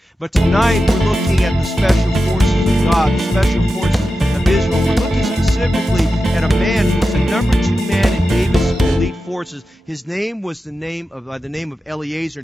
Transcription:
0.35 F1 F3 A3 C4 E4 A4 E5 A5, kick, closed hi-hat
0.61 F1 F3 A3 E4 A4, open hi-hat
0.75 F3 A3 E4 A4, closed hi-hat
0.87 muted clean electric guitar stroke, kick, snare, closed hi-hat
1.00 G1 F3 A3 E4 A4
1.12 F3 A3 E4 A4, open hi-hat
1.27 F1, muted clean electric guitar stroke, closed hi-hat
1.38 F3 A3 E4 A4, kick, closed hi-hat
1.52 F1, muted clean electric guitar stroke
1.63 muted clean electric guitar stroke, open hi-hat
1.78 A1 F3 A3 E4 A4, closed hi-hat
1.89 A1, kick, snare, closed hi-hat
2.03 muted clean electric guitar stroke
2.15 F#1 F3 A3 E4 A4, open hi-hat
2.28 muted clean electric guitar stroke, closed hi-hat
2.39 G1 F3 G3 A3 A#3 D4 F4 A4, kick, closed hi-hat
2.47 A#3
2.66 G1 F3 A#3 D4 A4, open hi-hat
2.79 F3 A#3 D4 A4, closed hi-hat
2.92 muted clean electric guitar stroke, kick, snare, closed hi-hat
3.05 C2 F3 A#3 D4 A4
3.18 F3 A#3 D4 A4, open hi-hat
3.31 A#1, muted clean electric guitar stroke, closed hi-hat
3.43 F3 A#3 D4 A4, kick, closed hi-hat
3.58 A1, muted clean electric guitar stroke
3.68 muted clean electric guitar stroke, open hi-hat
3.82 G1 F3 A#3 D4 A4, closed hi-hat
3.93 G2, kick, snare, closed hi-hat
4.09 muted clean electric guitar stroke
4.20 C2 F3 A#3 D4 A4, open hi-hat
4.34 E1, muted clean electric guitar stroke, closed hi-hat
4.45 F1 F3 A3 C4 E4 G4 A4 E5 A5, kick, closed hi-hat
4.54 A4
4.71 F1 A3 C4 E4 A4, open hi-hat
4.84 A3 C4 E4 A4, closed hi-hat
4.97 muted clean electric guitar stroke, kick, snare, closed hi-hat
5.11 G1 A3 C4 E4 A4
5.23 A3 C4 E4 A4, open hi-hat
5.36 F1, muted clean electric guitar stroke, closed hi-hat
5.48 muted clean electric guitar stroke, kick, closed hi-hat
5.62 F1, muted clean electric guitar stroke
5.74 A3 C4 E4 A4, open hi-hat
5.87 A1, muted clean electric guitar stroke, closed hi-hat
5.98 A1, kick, snare, closed hi-hat
6.14 muted clean electric guitar stroke
6.24 F#1 A3 C4 E4 A4, open hi-hat
6.38 muted clean electric guitar stroke, closed hi-hat
6.49 G1 F3 G3 A3 A#3 D4 F4 A4, kick, closed hi-hat
6.57 A#3
6.76 G1 F3 A#3 D4 A4, open hi-hat
6.89 F3 A#3 D4 A4, closed hi-hat
7.02 muted clean electric guitar stroke, kick, snare, closed hi-hat
7.15 C2 F3 A#3 D4 A4
7.27 F3 A#3 D4 A4, open hi-hat
7.40 A#1, muted clean electric guitar stroke, closed hi-hat
7.51 F3 A#3 D4 A4, kick, closed hi-hat
7.66 G2, muted clean electric guitar stroke
7.78 muted clean electric guitar stroke, open hi-hat
7.92 G2 F3 A#3 D4 A4, closed hi-hat
8.03 kick, snare, closed hi-hat
8.18 F2, muted clean electric guitar stroke
8.29 A#1 F3 A#3 D4 A4, open hi-hat
8.43 E1, muted clean electric guitar stroke, closed hi-hat
8.54 F1 F3 C4 E4 A4 F5, kick, snare
8.79 F1 F3 C4 E4 A4, kick, crash

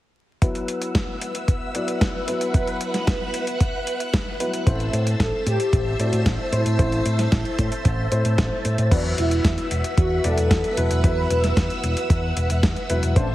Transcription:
0.42 F#3 B3 E4 B4 E5 F#5 E6, kick, closed hi-hat
0.55 closed hi-hat
0.68 closed hi-hat
0.82 closed hi-hat
0.95 kick, snare, closed hi-hat
1.21 closed hi-hat
1.35 closed hi-hat
1.48 kick, closed hi-hat
1.75 F#3 B3 E4 D5, closed hi-hat
1.88 closed hi-hat
2.01 kick, snare, closed hi-hat
2.28 F#3 B3 E4 B4, closed hi-hat
2.41 closed hi-hat
2.54 F#3 B3 E4 B4 F#6, kick, closed hi-hat
2.67 closed hi-hat
2.81 closed hi-hat
2.94 snare, closed hi-hat
3.07 kick, snare, closed hi-hat
3.34 closed hi-hat
3.47 closed hi-hat
3.60 kick, closed hi-hat
3.87 closed hi-hat
4.00 closed hi-hat
4.14 kick, snare, closed hi-hat
4.40 F#3 B3 E4 B4, closed hi-hat
4.54 closed hi-hat
4.67 A1 A3 C4 E4 C5 E5 A5 E6, kick, closed hi-hat
4.80 closed hi-hat
4.93 A2, closed hi-hat
5.07 closed hi-hat
5.20 A1 A4, kick, snare, closed hi-hat
5.46 A2 G4, closed hi-hat
5.60 closed hi-hat
5.73 A1, kick, closed hi-hat
5.99 A2 A3 C4 E4 F#4 D5, closed hi-hat
6.13 A2, closed hi-hat
6.26 A1, kick, snare, closed hi-hat
6.52 A2 A3 C4 E4 C5, closed hi-hat
6.66 A2, closed hi-hat
6.79 A1 A3 C4 E4 C5, kick, closed hi-hat
6.92 closed hi-hat
7.05 A2, closed hi-hat
7.19 snare, closed hi-hat
7.32 A1, kick, snare, closed hi-hat
7.45 closed hi-hat
7.59 A2, kick, closed hi-hat
7.72 closed hi-hat
7.85 A1, kick, closed hi-hat
8.12 A2 A3 C4 E4 C5, closed hi-hat
8.25 A2, closed hi-hat
8.38 A1, kick, snare, closed hi-hat
8.65 A2, closed hi-hat
8.78 A2, closed hi-hat
8.91 E2 F#3 B3 D4 E4 B4 E5 F#5 E6, kick, closed hi-hat, crash
9.18 E1 E4, closed hi-hat
9.31 closed hi-hat
9.45 E2, kick, snare, closed hi-hat
9.58 closed hi-hat
9.71 E1, closed hi-hat
9.84 closed hi-hat
9.98 E2 F#4, kick, closed hi-hat
10.24 E1 F#3 B3 E4 A4 D5, closed hi-hat
10.38 E1, closed hi-hat
10.51 E2, kick, snare, closed hi-hat
10.64 closed hi-hat
10.77 E1 F#3 B3 E4 B4, closed hi-hat
10.91 E1, closed hi-hat
11.04 E2 F#3 B3 E4 B4, kick, closed hi-hat
11.30 E1, closed hi-hat
11.44 snare, closed hi-hat
11.57 E2, kick, snare, closed hi-hat
11.70 closed hi-hat
11.83 E1, closed hi-hat
11.97 closed hi-hat
12.10 E2, kick, closed hi-hat
12.37 E1, closed hi-hat
12.50 E1, closed hi-hat
12.63 E2, kick, snare, closed hi-hat
12.76 closed hi-hat
12.90 E1 F#3 B3 E4 B4, closed hi-hat
13.03 E1, closed hi-hat
13.16 A1 A3 C4 D4 E4 C5 E5 A5 E6, kick, closed hi-hat

